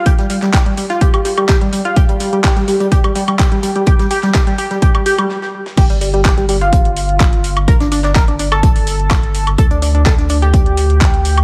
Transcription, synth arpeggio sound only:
\new Staff \with { instrumentName = "Synth arpeggio sound" } { \time 4/4 \key d \phrygian \tempo 4 = 126 g'16 g16 g16 g16 g'16 g16 g16 f'16 g'16 g16 g16 g16 g'16 g16 g16 f'16 | g'16 g16 g16 g16 g'16 g16 g16 g16 g'16 g16 g16 g16 g'16 g16 g16 g16 | g'16 g16 g'16 g16 g'16 g16 g'16 g16 g'16 g16 g'16 g16 r4 | g'16 g16 g16 g16 g'16 g16 g16 f'2 r16 |
bes'16 d'16 d'16 d'16 bes'16 d'16 d'16 a'2 r16 | a'16 d'16 d'16 d'16 a'16 d'16 d'16 g'2 r16 | }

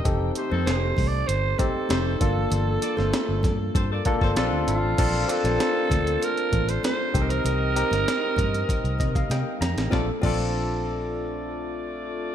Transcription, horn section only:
\new Staff \with { instrumentName = "Horn section" } { \time 4/4 \key bes \major \tempo 4 = 97 r8 <a g' c''>16 <ees c' a'>8. r4. <a g' c''>8 r8 | r8 <bes a' d''>16 <a f' c''>8. r8 <c' a' c''>16 <bes a' d''>16 r16 <c' a' c''>16 r4 | <bes f' c''>2. r8 <c' bes' ees''>8~ | <c' bes' ees''>2.~ <c' bes' ees''>8 r8 |
<a f' d''>16 r16 <a f' d''>2.~ <a f' d''>8 | }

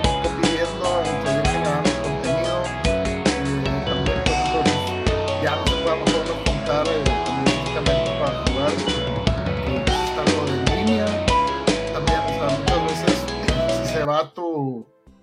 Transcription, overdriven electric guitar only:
\new Staff \with { instrumentName = "Overdriven electric guitar" } { \time 7/8 \key e \major \tempo 4 = 150 <cis gis cis' e' gis'>8 <cis' e' gis'>8 <gis cis' e' gis'>4 <cis gis cis' e' gis'>8 <cis' e' gis'>8 <gis cis' e' gis'>8 | <e gis b e' gis'>8 <b e' gis'>8 <gis b e' gis'>4 <e gis b e' gis'>8 <b e' gis'>8 <gis b e' gis'>8 | <fis, cis fis a cis' fis'>8 <fis a cis' fis'>8 <fis a cis' fis'>4 <fis, cis fis a cis' fis'>8 <fis a cis' fis'>8 <fis a cis' fis'>8 | <b, dis fis b dis' a'>8 <fis b dis' a'>8 <fis b dis' a'>4 <b, dis fis b dis' a'>8 <fis b dis' a'>8 <fis b dis' a'>8 |
<cis gis cis' e'>8 <gis cis' e'>8 <cis gis cis' e'>4 <cis gis cis' e'>8 <gis cis' e'>8 <cis gis cis' e'>8 | <e gis b e'>8 <gis b e'>8 <e gis b e'>4 <e gis b e'>8 <gis b e'>8 <e gis b e'>8 | <fis, cis fis a cis'>8 <fis a cis'>8 <cis fis a cis'>4 <fis, cis fis a cis'>8 <fis a cis'>8 <cis fis a cis'>8 | <b, fis a dis'>8 <fis a dis'>8 <b, fis a dis'>4 <b, fis a dis'>8 <fis a dis'>8 <b, fis a dis'>8 |
<cis gis cis' e'>8 <gis cis' e'>8 <cis gis cis' e'>4 <cis gis cis' e'>8 <gis cis' e'>8 <cis gis cis' e'>8 | <e gis b e'>8 <gis b e'>8 <e gis b e'>4 <e gis b e'>8 <gis b e'>8 <e gis b e'>8 | }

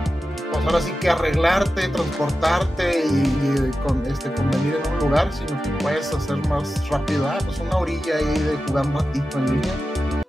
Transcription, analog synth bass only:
\new Staff \with { instrumentName = "Analog synth bass" } { \clef bass \time 4/4 \key g \minor \tempo 4 = 94 d,16 d,16 r16 d,16 d,,16 r16 d,16 d,,16 d,16 d,,16 r16 c,16 d,16 r16 d,16 d,16 | g,,16 g,,16 r16 g,16 g,,16 r16 g,,16 g,,16 g,,16 g,,16 r16 g,,16 g,16 r16 g,,16 g,,16 | g,,16 g,,16 r16 g,,16 g,16 r16 g,,16 g,16 g,,16 g,16 r16 g,,16 g,16 r16 g,,16 g,,16 | d,16 d,16 r16 d,,16 d,16 r16 d,16 d,16 d,16 d,16 r16 d,16 d,,16 r16 d,16 d,16 | }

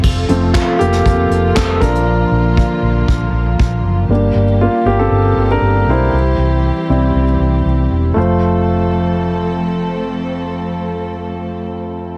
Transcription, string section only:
\new Staff \with { instrumentName = "String section" } { \time 4/4 \key f \major \tempo 4 = 118 << { <f f'>1~ | <f f'>1 | <g g'>1~ | <g g'>1 |
<f a c' a'>1~ | <f a c' a'>1 | } \\ { <c a'>2.~ <c a'>8 <d bes>8~ | <d bes>1 | <d bes>1 | <e c'>1 |
r1 | r1 | } >> }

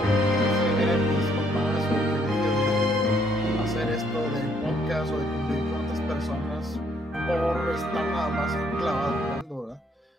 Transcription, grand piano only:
\new Staff \with { instrumentName = "Grand piano" } { \time 3/4 \key ees \major \tempo 4 = 77 g,8 <bes ees' g'>8 <bes ees' g'>8 <bes ees' g'>8 <bes ees' g'>8 <bes ees' g'>8 | aes,8 <aes c' f'>8 a,8 <fis c' ees'>8 bes,8 <aes c' d'>8 | ees,8 <g bes ees'>8 <g bes ees'>8 <g bes ees'>8 <g bes ees'>8 <g bes ees'>8 | ees,8 <g bes g'>8 <g bes g'>8 <g bes g'>8 <g bes g'>8 <g bes g'>8 | }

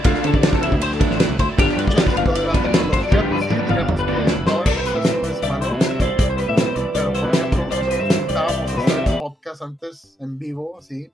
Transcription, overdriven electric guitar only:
\new Staff \with { instrumentName = "Overdriven electric guitar" } { \clef bass \time 4/4 \key c \major \tempo 4 = 157 <d f a d'>8 r8 <d f a d'>8 r4 <d f a d'>8 r4 | <d f b d'>8 r8 <d f b d'>8 r4 <d f b d'>8 r4 | <d f b d'>8 r8 <d f b d'>8 r4 <d f b d'>8 r4 | r1 |
r1 | r1 | }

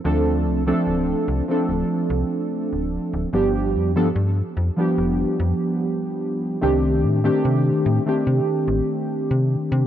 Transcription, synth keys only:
\new Staff \with { instrumentName = "Synth keys" } { \time 4/4 \key c \dorian \tempo 4 = 73 <f a c' d' a'>8. <f a c' d' a'>4 <f a c' d' a'>2~ <f a c' d' a'>16 | <f g b d' g'>8. <f g b d' a'>16 r8. <f g b d' g'>2~ <f g b d' g'>16 | <ees a c' d' g'>8. <ees a c' d' g'>4 <ees a c' d' g'>2~ <ees a c' d' g'>16 | }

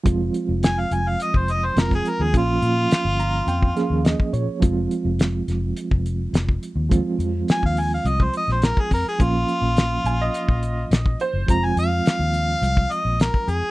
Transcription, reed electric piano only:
<<
  \new Staff \with { instrumentName = "Reed electric piano" } { \time 4/4 \key f \minor \tempo 4 = 105 r1 | r4. bes''8 g''8 f''8 ees''8 des''8 | r1 | r1 |
r1 | r1 | }
  \new Staff \with { instrumentName = "Reed electric piano" } { \time 4/4 \key f \minor <f aes c' f'>2. <f aes c' f'>4 | <f bes des' f'>2~ <f bes des' f'>8 <f bes des' aes'>4. | <f aes c' f'>1 | <f aes c' f'>1 |
<f bes des' f'>1 | <f aes c' f'>1 | }
>>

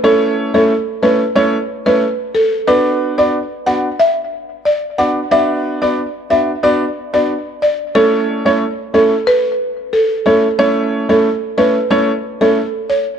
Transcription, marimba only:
\new Staff \with { instrumentName = "Marimba" } { \time 4/4 \key a \mixolydian \tempo 4 = 91 a'16 r8 a'16 r8 b'16 r16 cis''16 r8 b'16 r8 a'16 r16 | b'16 r8 d''16 r8 fis''16 r16 e''8. r16 d''16 r16 fis''16 r16 | e''16 r8 d''16 r8 e''16 r16 d''16 r8 d''16 r8 d''16 r16 | a'16 r8 cis''16 r8 a'16 r16 b'8. r16 a'16 r16 a'16 r16 |
cis''16 r8 a'16 r8 b'16 r16 cis''16 r8 a'16 r8 cis''16 r16 | }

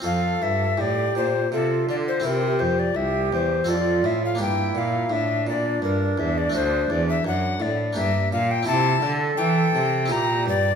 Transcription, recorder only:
\new Staff \with { instrumentName = "Recorder" } { \time 3/4 \key f \major \tempo 4 = 84 f''8 e''8 d''8 c''8 a'8 d''16 c''16 | bes'8 c''16 d''16 e''8 c''8 d''8 e''16 f''16 | g''8 f''8 e''8 d''8 bes'8 e''16 d''16 | c''8 d''16 e''16 fis''8 d''8 e''8 f''16 g''16 |
a''8. r16 g''4 bes''8 d''8 | }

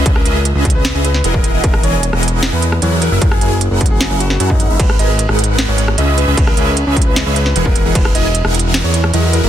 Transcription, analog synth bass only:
\new Staff \with { instrumentName = "Analog synth bass" } { \clef bass \time 4/4 \key e \lydian \tempo 4 = 152 cis,8 cis,8. cis,4 cis,8. e,,8. e,,16 | e,,8 e,,8. e,,4 e,8. e,8. fis,,16 | fis,,8 fis,,8. fis,,4 fis,,8. fis,8. fis,,16 | gis,,8 gis,,8. gis,,4 gis,,8. cis,8. cis,16 |
cis,8 cis,8. cis,4 cis,8. e,,8. e,,16 | e,,8 e,,8. e,,4 e,8. e,8. fis,,16 | }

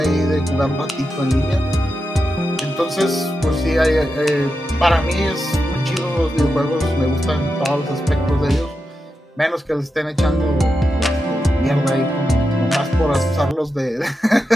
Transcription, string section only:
\new Staff \with { instrumentName = "String section" } { \time 4/4 \key e \phrygian \tempo 4 = 71 << { ees'''1 | d'''1~ | d'''2 r2 | f1 | } \\ { <f' g''>1 | <c' c'' bes''>1 | <e' b' fis''>2 r2 | <d c' e'>1 | } >> }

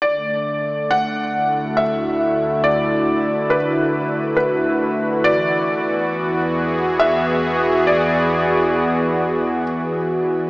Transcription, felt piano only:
\new Staff \with { instrumentName = "Felt piano" } { \time 3/4 \key d \major \tempo 4 = 69 d''4 fis''4 e''4 | d''4 b'4 b'4 | d''2 e''4 | d''2 r4 | }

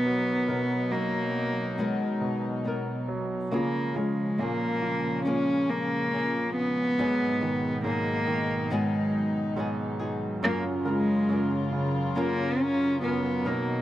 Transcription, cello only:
\new Staff \with { instrumentName = "Cello" } { \time 4/4 \key fis \major \tempo 4 = 70 b4 ais4 gis4 r4 | ais8 gis8 ais4 cis'8 ais4 b8~ | b4 ais4 gis4 r4 | ais8 gis4 r8 ais8 cis'8 b8 ais8 | }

